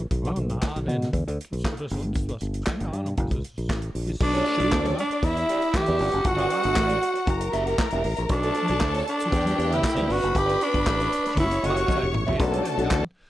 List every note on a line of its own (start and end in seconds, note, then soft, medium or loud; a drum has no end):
0.11 0.31 B1 medium
0.11 kick loud
0.11 closed hi-hat medium
0.25 closed hi-hat soft
0.36 0.57 B1 medium
0.36 closed hi-hat medium
0.49 closed hi-hat soft
0.62 kick medium
0.62 snare loud
0.62 clap medium
0.76 0.85 B1 medium
0.76 closed hi-hat soft
0.88 1.08 B2 medium
0.88 closed hi-hat medium
1.02 snare soft
1.02 closed hi-hat soft
1.13 1.24 E2 loud
1.13 kick loud
1.13 closed hi-hat medium
1.28 1.37 D2 medium
1.28 closed hi-hat medium
1.41 closed hi-hat medium
1.53 1.62 B1 medium
1.53 closed hi-hat soft
1.64 kick loud
1.64 snare loud
1.64 clap medium
1.77 closed hi-hat soft
1.90 2.31 G1 medium
1.90 open hi-hat medium
2.02 closed hi-hat soft
2.15 kick loud
2.15 closed hi-hat medium
2.29 closed hi-hat soft
2.41 2.62 G1 medium
2.41 closed hi-hat medium
2.54 closed hi-hat soft
2.67 kick loud
2.67 snare loud
2.67 clap medium
2.80 2.90 G1 medium
2.80 closed hi-hat soft
2.93 3.13 G2 medium
2.93 closed hi-hat medium
3.06 closed hi-hat soft
3.17 3.29 F#1 loud
3.17 kick loud
3.17 closed hi-hat medium
3.31 3.41 C#2 medium
3.31 kick medium
3.31 closed hi-hat medium
3.44 closed hi-hat medium
3.58 3.69 A#1 medium
3.58 closed hi-hat soft
3.69 3.90 A1 loud
3.69 kick loud
3.69 snare loud
3.69 clap loud
3.82 closed hi-hat soft
3.95 4.15 A#1 medium
3.95 open hi-hat medium
4.07 closed hi-hat soft
4.20 4.41 B1 loud
4.20 5.21 D4 loud
4.20 4.95 D4 loud
4.20 5.21 D5 loud
4.20 muted clean electric guitar stroke medium
4.20 kick loud
4.20 crash loud
4.34 4.45 F#4 medium
4.34 4.45 A4 medium
4.34 4.46 D5 medium
4.34 closed hi-hat soft
4.46 4.61 F#4 medium
4.46 4.60 A4 medium
4.46 4.59 D5 medium
4.46 closed hi-hat medium
4.60 4.69 B1 medium
4.60 muted clean electric guitar stroke medium
4.60 closed hi-hat soft
4.72 4.92 D2 loud
4.72 muted clean electric guitar stroke soft
4.72 kick loud
4.72 snare loud
4.72 clap medium
4.85 4.96 F#4 medium
4.85 4.97 A4 medium
4.85 4.97 D5 medium
4.85 closed hi-hat medium
4.97 5.26 D4 medium
4.97 muted clean electric guitar stroke soft
4.97 closed hi-hat medium
5.11 muted clean electric guitar stroke medium
5.11 closed hi-hat soft
5.23 5.43 E2 loud
5.23 5.99 E4 medium
5.23 5.78 E4 loud
5.23 5.99 E5 loud
5.23 kick loud
5.23 closed hi-hat medium
5.36 muted clean electric guitar stroke soft
5.36 closed hi-hat medium
5.49 5.67 E4 medium
5.49 5.62 G4 medium
5.49 5.62 D5 loud
5.49 closed hi-hat medium
5.62 muted clean electric guitar stroke medium
5.62 closed hi-hat soft
5.74 6.30 G4 loud
5.74 muted clean electric guitar stroke soft
5.74 kick loud
5.74 snare loud
5.74 clap medium
5.86 5.98 E2 medium
5.86 5.99 E4 medium
5.86 5.99 G4 medium
5.86 5.99 D5 medium
5.86 closed hi-hat soft
5.99 6.11 G1 loud
5.99 6.14 F#4 medium
5.99 7.26 F#4 medium
5.99 6.12 B4 medium
5.99 6.11 D5 medium
5.99 7.26 F#5 loud
5.99 open hi-hat medium
6.11 6.23 F#1 medium
6.11 muted clean electric guitar stroke soft
6.11 closed hi-hat soft
6.24 6.45 G1 loud
6.24 muted clean electric guitar stroke soft
6.24 kick loud
6.24 closed hi-hat medium
6.28 7.80 F#4 loud
6.37 6.48 F#4 medium
6.37 6.48 B4 medium
6.37 6.49 D5 medium
6.37 closed hi-hat medium
6.49 6.64 F#4 medium
6.49 6.61 B4 medium
6.49 6.61 D5 medium
6.49 closed hi-hat medium
6.62 6.74 G1 loud
6.62 muted clean electric guitar stroke soft
6.62 closed hi-hat medium
6.75 6.97 A1 loud
6.75 muted clean electric guitar stroke soft
6.75 kick loud
6.75 snare loud
6.75 clap loud
6.87 6.99 F#4 medium
6.87 6.99 B4 medium
6.87 6.99 D5 medium
6.87 closed hi-hat medium
7.00 muted clean electric guitar stroke soft
7.00 closed hi-hat medium
7.14 muted clean electric guitar stroke soft
7.14 closed hi-hat soft
7.26 7.47 F#1 loud
7.26 8.28 A#4 medium
7.26 8.28 A#5 medium
7.26 muted clean electric guitar stroke soft
7.26 kick loud
7.26 closed hi-hat medium
7.41 muted clean electric guitar stroke soft
7.41 closed hi-hat medium
7.52 7.73 F#1 medium
7.52 7.66 G4 medium
7.52 7.66 A#4 medium
7.52 7.66 E5 loud
7.52 closed hi-hat medium
7.66 7.78 G4 medium
7.66 7.78 A#4 medium
7.66 7.79 F#5 medium
7.66 closed hi-hat soft
7.78 muted clean electric guitar stroke soft
7.78 kick loud
7.78 snare loud
7.78 clap loud
7.91 8.02 E1 medium
7.91 8.03 G4 medium
7.91 8.03 A#4 medium
7.91 8.04 E5 medium
7.91 closed hi-hat soft
8.04 8.15 A1 loud
8.04 muted clean electric guitar stroke medium
8.04 open hi-hat medium
8.17 8.28 A#1 medium
8.17 muted clean electric guitar stroke soft
8.17 closed hi-hat soft
8.28 8.50 B1 loud
8.28 9.04 D4 loud
8.28 9.30 A4 medium
8.28 9.31 A5 loud
8.28 muted clean electric guitar stroke soft
8.28 kick loud
8.28 closed hi-hat medium
8.43 8.54 F#4 medium
8.43 8.54 A4 medium
8.43 8.55 D5 medium
8.43 closed hi-hat soft
8.54 8.70 F#4 medium
8.54 8.68 A4 medium
8.54 8.67 D5 medium
8.54 closed hi-hat medium
8.68 8.79 B1 medium
8.68 muted clean electric guitar stroke medium
8.68 closed hi-hat soft
8.80 9.01 D2 loud
8.80 muted clean electric guitar stroke soft
8.80 kick loud
8.80 snare loud
8.80 clap medium
8.94 9.04 F#4 medium
8.94 9.05 A4 medium
8.94 9.05 D5 loud
8.94 closed hi-hat medium
9.05 9.76 D4 loud
9.05 muted clean electric guitar stroke soft
9.05 closed hi-hat medium
9.18 muted clean electric guitar stroke medium
9.18 closed hi-hat medium
9.30 9.53 E2 loud
9.30 10.07 G4 medium
9.30 10.07 G5 loud
9.30 muted clean electric guitar stroke soft
9.30 kick loud
9.30 closed hi-hat medium
9.44 muted clean electric guitar stroke soft
9.44 closed hi-hat medium
9.56 9.78 E2 medium
9.56 9.70 G4 medium
9.56 9.69 B4 loud
9.56 9.69 D5 medium
9.56 closed hi-hat medium
9.70 9.81 G4 medium
9.70 9.81 B4 medium
9.70 9.83 E5 medium
9.70 closed hi-hat soft
9.74 10.13 E4 loud
9.82 muted clean electric guitar stroke soft
9.82 kick loud
9.82 snare loud
9.82 clap loud
9.95 10.07 D2 medium
9.95 10.07 G4 medium
9.95 10.06 B4 medium
9.95 10.07 D5 medium
9.95 closed hi-hat soft
10.07 10.20 G1 loud
10.07 10.22 F#4 medium
10.07 10.20 B4 medium
10.07 11.34 B4 loud
10.07 10.19 D5 medium
10.07 11.34 B5 loud
10.07 open hi-hat medium
10.12 10.39 F#4 loud
10.21 10.32 F#1 medium
10.21 muted clean electric guitar stroke soft
10.21 closed hi-hat soft
10.32 10.55 G1 loud
10.32 muted clean electric guitar stroke medium
10.32 kick loud
10.32 closed hi-hat medium
10.37 10.65 G4 loud
10.46 10.57 F#4 medium
10.46 10.58 B4 medium
10.46 10.58 D5 medium
10.46 closed hi-hat soft
10.58 10.74 F#4 medium
10.58 10.72 B4 medium
10.58 10.71 D5 medium
10.58 closed hi-hat medium
10.64 11.38 D4 loud
10.72 10.83 G1 loud
10.72 muted clean electric guitar stroke soft
10.72 kick medium
10.72 closed hi-hat soft
10.85 11.06 A1 loud
10.85 muted clean electric guitar stroke soft
10.85 kick loud
10.85 snare loud
10.85 clap loud
10.99 11.09 F#4 medium
10.99 11.10 B4 medium
10.99 11.10 D5 medium
10.99 closed hi-hat medium
11.10 muted clean electric guitar stroke soft
11.10 closed hi-hat medium
11.23 muted clean electric guitar stroke soft
11.23 snare soft
11.23 closed hi-hat soft
11.37 11.57 F#1 loud
11.37 11.67 E4 loud
11.37 12.37 C#5 medium
11.37 12.37 C#6 loud
11.37 muted clean electric guitar stroke soft
11.37 kick loud
11.37 closed hi-hat medium
11.51 muted clean electric guitar stroke soft
11.51 closed hi-hat medium
11.63 11.83 F#1 medium
11.63 12.15 F#4 loud
11.63 11.75 G4 medium
11.63 11.75 A#4 medium
11.63 11.75 E5 medium
11.63 closed hi-hat medium
11.75 11.86 G4 medium
11.75 11.86 A#4 medium
11.75 11.88 F#5 medium
11.75 closed hi-hat soft
11.87 12.08 G4 medium
11.87 12.00 A#4 medium
11.87 11.99 E5 medium
11.87 kick loud
11.87 high tom medium
12.00 12.12 E1 medium
12.00 muted clean electric guitar stroke soft
12.12 12.25 A1 loud
12.12 muted clean electric guitar stroke soft
12.12 mid tom loud
12.27 12.37 A#1 medium
12.27 12.38 G4 soft
12.27 12.38 A#4 medium
12.27 12.38 E5 medium
12.27 floor tom loud
12.38 12.59 B1 loud
12.38 12.69 A3 loud
12.38 12.69 C#4 medium
12.38 12.70 D4 loud
12.38 12.70 F#4 loud
12.38 13.05 A4 medium
12.38 13.05 A5 loud
12.38 muted clean electric guitar stroke soft
12.38 kick loud
12.38 closed hi-hat loud
12.52 12.61 F#4 medium
12.52 12.62 A4 medium
12.52 12.63 D5 medium
12.52 closed hi-hat soft
12.62 12.78 F#4 medium
12.62 12.77 A4 medium
12.62 12.76 D5 medium
12.62 closed hi-hat medium
12.77 12.87 B1 loud
12.77 13.05 A3 medium
12.77 13.05 C#4 medium
12.77 13.05 D4 medium
12.77 13.05 F#4 loud
12.77 muted clean electric guitar stroke soft
12.77 closed hi-hat soft
12.89 13.05 D2 loud
12.89 muted clean electric guitar stroke soft
12.89 kick loud
12.89 snare loud
12.89 clap loud